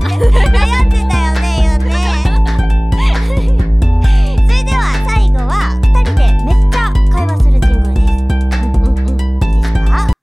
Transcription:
0.00 0.23 G2 loud
0.00 0.45 G5 medium
0.00 0.57 A5 medium
0.00 1.14 B5 medium
0.00 1.23 D6 medium
0.00 closed hi-hat soft
0.12 closed hi-hat medium
0.24 0.45 G1 loud
0.24 kick loud
0.24 closed hi-hat loud
0.46 0.78 C2 loud
0.46 1.13 G5 loud
0.46 kick loud
0.46 closed hi-hat medium
0.57 closed hi-hat medium
0.68 closed hi-hat medium
0.79 1.12 C2 loud
0.79 0.90 A5 medium
0.79 kick loud
0.79 closed hi-hat medium
0.91 1.35 A5 medium
0.91 closed hi-hat medium
1.02 closed hi-hat medium
1.13 1.37 C2 loud
1.13 2.58 G5 medium
1.13 closed hi-hat medium
1.24 closed hi-hat medium
1.35 1.48 B1 loud
1.35 2.25 A5 medium
1.35 clap loud
1.35 closed hi-hat medium
1.47 1.57 C2 loud
1.47 closed hi-hat medium
1.58 2.22 C2 loud
1.58 kick medium
1.58 closed hi-hat medium
1.69 closed hi-hat medium
1.80 closed hi-hat soft
1.91 closed hi-hat medium
2.03 2.92 B5 medium
2.03 closed hi-hat loud
2.25 2.57 A1 loud
2.25 2.70 A5 loud
2.25 kick loud
2.25 closed hi-hat medium
2.36 closed hi-hat medium
2.47 clap loud
2.47 closed hi-hat medium
2.59 2.91 A1 loud
2.59 4.04 G5 medium
2.59 kick loud
2.59 closed hi-hat medium
2.70 3.81 A5 medium
2.70 closed hi-hat medium
2.92 3.35 A1 loud
2.92 4.27 B5 medium
2.92 kick loud
2.92 open hi-hat medium
3.04 closed hi-hat medium
3.15 clap loud
3.15 closed hi-hat medium
3.26 closed hi-hat soft
3.37 3.58 A1 loud
3.37 kick medium
3.37 closed hi-hat medium
3.48 closed hi-hat medium
3.59 3.81 A1 loud
3.59 kick medium
3.59 closed hi-hat medium
3.82 4.03 E2 loud
3.82 4.37 A5 medium
3.82 kick loud
3.82 closed hi-hat loud
4.04 4.36 G1 loud
4.04 4.71 G5 medium
4.04 kick loud
4.04 closed hi-hat medium
4.15 closed hi-hat medium
4.27 closed hi-hat medium
4.37 4.70 G1 loud
4.37 4.49 A5 medium
4.37 kick loud
4.37 closed hi-hat soft
4.49 4.93 A5 medium
4.49 closed hi-hat medium
4.60 closed hi-hat medium
4.71 5.14 G1 loud
4.71 6.16 G5 medium
4.71 closed hi-hat medium
4.83 closed hi-hat soft
4.94 5.83 A5 medium
4.94 clap loud
4.94 closed hi-hat medium
5.05 closed hi-hat medium
5.16 5.62 G1 loud
5.16 kick medium
5.16 closed hi-hat medium
5.27 closed hi-hat medium
5.39 closed hi-hat soft
5.50 closed hi-hat medium
5.61 5.82 B1 loud
5.61 6.50 B5 medium
5.61 closed hi-hat loud
5.83 6.07 G1 loud
5.83 6.28 A5 loud
5.83 kick loud
5.83 closed hi-hat medium
5.95 closed hi-hat medium
6.06 6.16 G2 loud
6.06 clap medium
6.06 closed hi-hat medium
6.17 6.49 G1 loud
6.17 7.62 G5 medium
6.17 kick loud
6.17 closed hi-hat medium
6.28 7.73 A5 medium
6.28 closed hi-hat medium
6.39 closed hi-hat medium
6.50 6.94 G1 loud
6.50 6.79 B5 medium
6.50 kick loud
6.50 open hi-hat medium
6.62 closed hi-hat medium
6.73 7.01 C6 loud
6.73 clap loud
6.73 closed hi-hat medium
6.84 closed hi-hat soft
6.95 7.19 G1 loud
6.95 8.30 B5 medium
6.95 kick medium
6.95 closed hi-hat medium
7.07 closed hi-hat medium
7.17 7.39 G2 loud
7.17 8.39 D6 medium
7.17 closed hi-hat soft
7.29 closed hi-hat medium
7.40 7.62 G1 loud
7.40 kick loud
7.40 closed hi-hat loud
7.62 7.95 C2 loud
7.62 8.29 G5 loud
7.62 kick loud
7.62 closed hi-hat medium
7.74 closed hi-hat medium
7.85 closed hi-hat medium
7.96 8.28 C2 loud
7.96 8.07 A5 medium
7.96 kick loud
7.96 closed hi-hat medium
8.07 8.52 A5 medium
8.07 closed hi-hat medium
8.18 closed hi-hat medium
8.30 8.53 C2 loud
8.30 9.75 G5 medium
8.30 closed hi-hat medium
8.41 closed hi-hat medium
8.52 8.65 B1 loud
8.52 9.41 A5 medium
8.52 clap loud
8.52 closed hi-hat medium
8.63 8.74 C2 loud
8.63 closed hi-hat medium
8.74 9.39 C2 loud
8.74 kick medium
8.74 closed hi-hat medium
8.86 closed hi-hat medium
8.97 closed hi-hat soft
9.08 closed hi-hat medium
9.19 10.08 B5 medium
9.19 closed hi-hat loud
9.41 9.74 A1 loud
9.41 9.86 A5 loud
9.41 kick loud
9.41 closed hi-hat medium
9.53 closed hi-hat medium
9.64 clap loud
9.64 closed hi-hat medium
9.75 10.07 A1 loud
9.75 10.13 G5 medium
9.75 kick loud
9.75 closed hi-hat medium
9.86 10.13 A5 medium
9.86 closed hi-hat medium
10.08 10.13 A1 loud
10.08 10.13 B5 medium
10.08 kick loud
10.08 open hi-hat medium

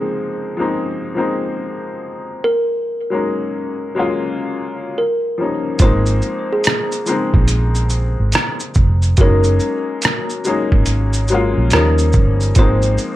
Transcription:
0.00 0.57 F3 medium
0.00 0.58 G#3 medium
0.00 0.59 A#3 medium
0.00 0.60 C4 medium
0.00 0.61 D#4 medium
0.00 2.39 G#4 medium
0.57 1.06 F3 medium
0.57 1.07 G#3 medium
0.57 1.07 A#3 medium
0.57 1.08 C4 medium
0.61 1.09 D#4 medium
1.15 2.42 F3 medium
1.15 2.42 G#3 medium
1.15 2.43 A#3 medium
1.15 2.43 C4 medium
1.19 2.44 D#4 medium
2.44 4.93 A#4 medium
3.10 3.75 F#3 medium
3.10 3.76 G#3 medium
3.10 3.76 A#3 medium
3.10 3.77 C#4 medium
3.14 3.77 D#4 medium
3.95 4.95 F#3 medium
3.95 4.95 G#3 medium
3.95 4.96 A#3 medium
3.95 4.97 C#4 medium
3.99 4.97 F4 medium
4.98 5.35 A#4 medium
5.38 5.74 F3 medium
5.38 5.75 G3 medium
5.38 5.76 A#3 medium
5.38 5.76 C#4 medium
5.42 5.77 D#4 medium
5.79 6.20 G#1 loud
5.79 6.89 F3 medium
5.79 6.89 G#3 medium
5.79 6.90 A#3 medium
5.79 6.90 C4 medium
5.79 6.47 C5 loud
5.79 kick loud
5.79 closed hi-hat medium
5.79 shaker medium
5.84 6.91 D#4 loud
6.06 shaker soft
6.22 shaker soft
6.53 9.16 G#4 medium
6.64 finger snap medium
6.64 cross-stick loud
6.64 closed hi-hat medium
6.64 shaker medium
6.92 shaker soft
7.06 8.48 F3 medium
7.06 8.48 G#3 medium
7.06 8.49 A#3 medium
7.06 8.49 C4 medium
7.06 shaker soft
7.10 8.50 D#4 medium
7.34 8.15 A#1 loud
7.34 kick medium
7.48 closed hi-hat medium
7.48 shaker medium
7.75 shaker soft
7.90 shaker soft
8.20 8.33 G#1 medium
8.32 finger snap medium
8.32 cross-stick loud
8.32 closed hi-hat medium
8.32 shaker medium
8.60 shaker medium
8.74 9.16 F1 loud
8.74 kick medium
8.74 shaker soft
9.02 shaker soft
9.17 9.58 F#1 loud
9.17 10.27 F#3 medium
9.17 10.28 G#3 medium
9.17 10.28 A#3 medium
9.17 kick loud
9.17 closed hi-hat medium
9.17 shaker medium
9.21 10.29 C#4 medium
9.21 10.29 D#4 loud
9.21 11.69 A#4 loud
9.44 shaker soft
9.60 shaker soft
10.02 finger snap medium
10.02 cross-stick loud
10.02 closed hi-hat medium
10.02 shaker medium
10.30 shaker soft
10.44 11.18 F#3 medium
10.44 11.19 G#3 medium
10.44 11.19 A#3 medium
10.44 11.20 C#4 medium
10.44 shaker medium
10.49 11.20 D#4 medium
10.72 11.53 G#1 medium
10.72 kick medium
10.86 closed hi-hat medium
10.86 shaker medium
11.13 shaker medium
11.28 11.72 F#3 medium
11.28 11.72 G#3 medium
11.28 11.72 A#3 medium
11.28 shaker soft
11.33 11.73 C#4 medium
11.33 11.74 F4 medium
11.57 11.71 A#1 medium
11.70 12.16 D#2 loud
11.70 12.45 F3 medium
11.70 12.46 G3 medium
11.70 12.46 A#3 medium
11.70 12.11 A#4 medium
11.70 finger snap medium
11.70 cross-stick loud
11.70 closed hi-hat medium
11.70 shaker medium
11.75 12.47 C#4 medium
11.75 12.47 D#4 medium
11.98 shaker medium
12.13 12.54 G1 medium
12.13 kick medium
12.13 shaker soft
12.41 shaker soft
12.55 12.96 G#1 loud
12.55 13.15 F3 medium
12.55 13.15 G#3 medium
12.55 13.15 A#3 medium
12.55 13.15 C5 loud
12.55 kick loud
12.55 closed hi-hat medium
12.55 shaker medium
12.60 13.15 C4 medium
12.60 13.15 D#4 medium
12.82 shaker soft
12.98 shaker soft

